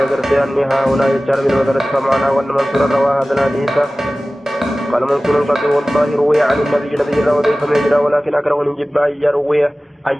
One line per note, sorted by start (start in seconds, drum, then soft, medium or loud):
0.08 djembe slap medium
0.23 bombo low loud
0.23 cowbell medium
0.23 djembe slap soft
0.23 djembe bass medium
0.39 djembe tone medium
0.71 cowbell medium
0.71 djembe slap medium
0.86 bombo low loud
0.86 djembe bass medium
1.01 bombo rim soft
1.01 cowbell soft
1.01 djembe slap soft
1.01 djembe tone medium
1.33 djembe slap medium
1.49 bombo low loud
1.49 cowbell medium
1.49 djembe slap soft
1.49 djembe bass medium
1.65 djembe tone medium
1.80 bombo rim loud
1.80 cowbell medium
1.95 djembe slap medium
2.11 bombo low loud
2.11 cowbell medium
2.11 djembe slap soft
2.11 djembe bass medium
2.27 djembe tone medium
2.43 djembe slap soft
2.58 cowbell medium
2.58 djembe slap medium
2.74 bombo rim medium
2.74 bombo low medium
2.74 djembe bass medium
2.90 bombo rim soft
2.90 cowbell medium
2.90 djembe tone medium
3.22 djembe slap medium
3.36 bombo low medium
3.36 cowbell medium
3.36 djembe slap soft
3.36 djembe bass medium
3.52 djembe tone medium
3.68 bombo rim loud
3.68 cowbell medium
3.84 djembe slap medium
3.99 bombo low loud
3.99 cowbell medium
3.99 djembe slap soft
3.99 djembe bass medium
4.15 djembe tone medium
4.31 djembe slap soft
4.46 cowbell medium
4.46 djembe slap medium
4.62 bombo rim loud
4.62 bombo low loud
4.62 djembe bass medium
4.77 cowbell soft
4.77 djembe slap soft
4.77 djembe tone medium
5.09 djembe slap medium
5.24 bombo low medium
5.24 cowbell medium
5.24 djembe slap soft
5.24 djembe bass medium
5.40 djembe tone medium
5.56 bombo rim loud
5.56 cowbell medium
5.71 djembe slap medium
5.87 bombo rim soft
5.87 bombo low loud
5.87 cowbell medium
5.87 djembe bass medium
6.03 djembe tone medium
6.34 cowbell medium
6.34 djembe slap medium
6.50 bombo rim loud
6.50 bombo low medium
6.50 djembe slap soft
6.50 djembe bass medium
6.65 bombo rim soft
6.65 cowbell soft
6.65 djembe slap soft
6.65 djembe tone medium
6.97 djembe slap medium
7.12 bombo low medium
7.12 cowbell medium
7.12 djembe slap soft
7.12 djembe bass medium
7.28 bombo rim soft
7.28 djembe slap soft
7.28 djembe tone medium
7.44 bombo rim loud
7.44 cowbell soft
7.60 djembe slap medium
7.75 bombo low medium
7.75 cowbell medium
7.75 djembe bass medium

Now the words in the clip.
قرتي أني ها هنا يجعل بالبقرة فمعناه أن منصور روى هذا الحديث قال منصور قد والله روي عن النبي نبي الرودي فمجرى ولكن أكره من جبا أن يروي أن